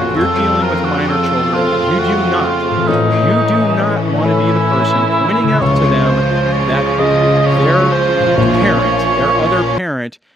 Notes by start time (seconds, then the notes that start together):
Already playing: A#1 F2 A#2 C#3 A#3 C#4 F4 F#4 A#4 C#5
0.02 C4
0.07 A4
0.11 C5
0.15 F2 A3 C4 F4 A4
0.63 A#4
0.84 F#4
1.08 A4
1.53 F4 A4 C5
1.98 F#4
2.43 F4
2.71 A2
2.76 E3
2.80 A4
2.84 C#4 D#4
2.89 A2 E3
4.24 E4 A4 C#5
5.43 C#3
5.47 F4
5.52 G#4
5.57 F3 G#3 C#5 F5
5.61 C#2 C#3 F4
6.05 C5
6.52 C#5
6.99 C#4 G#4 D#5
7.46 C#5
7.91 C5
8.20 A#2
8.24 F4
8.29 A#4
8.33 A#1 C#5
8.38 A#2 A#3 C#4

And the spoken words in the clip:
If you're dealing with minor children, you do not you do not want to be the person pointing out to them that their parent, their other parent,